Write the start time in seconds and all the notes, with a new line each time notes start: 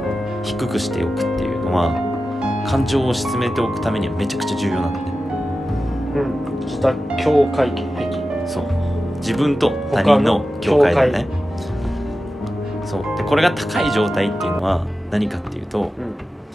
0.03 G#2 C5
0.27 F4
0.46 G#3
0.64 C4
0.83 G#3
0.91 A#4
1.01 C4
1.18 G#2 C5
1.40 F4
1.63 G#3
1.83 C4 F5
2.04 G#3
2.25 C4
2.42 G#2 G#5
2.64 D#4
2.83 G#3
3.01 C4
3.19 G#3
3.25 C#6
3.38 C4
3.55 D#3 C6
3.77 D#4
3.96 G#3
4.17 C4
4.34 G#3
4.41 A#5
4.53 C4
4.71 F#2 G#5
4.92 C4
5.12 D#3
5.30 G#3 F#5
5.53 D#3
5.71 G#3
5.91 F#2
6.13 C4
6.31 D#3
6.51 G#3
6.71 D#3
6.90 G#3
7.10 F2 F5
7.32 C#4
7.52 F3
7.70 G#3
7.91 F3
7.98 D#5
8.09 G#3
8.30 F2 D5
8.53 A#3
8.75 F3
8.96 G#3
9.20 F3
9.30 A#4
9.42 G#3
9.62 D#2
9.66 C#5
9.90 D#4
10.15 G#3
10.35 D#3 C5
10.61 G#3
10.83 D#3
11.06 D#2
11.28 D#4
11.51 G3
11.74 A#3
11.96 G3
12.19 A#3
12.41 G#2
12.57 G#3
12.74 D#4
12.90 G#3
13.04 D#3 C5 G#5 C6
13.24 G#3
13.40 D#4
13.60 G#3
13.76 D#3 F5 C6 F6
13.95 G#3
14.11 D#4
14.27 G#3
14.40 D#3 D#5 C6 D#6